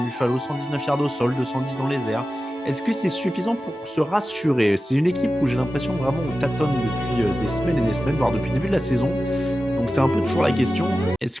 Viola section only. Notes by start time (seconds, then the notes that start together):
0.12 C#4
3.83 E4
4.25 F#4
4.67 G4
5.07 D3 F#4
9.87 C#3 C#4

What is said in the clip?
Buffalo. 119 yards au sol, 210 dans les airs. Est-ce que c'est suffisant pour se rassurer? C'est une équipe où j'ai l'impression vraiment on tâtonne depuis des semaines et des semaines, voire depuis le début de la saison. Donc c'est un peu toujours la question, est-ce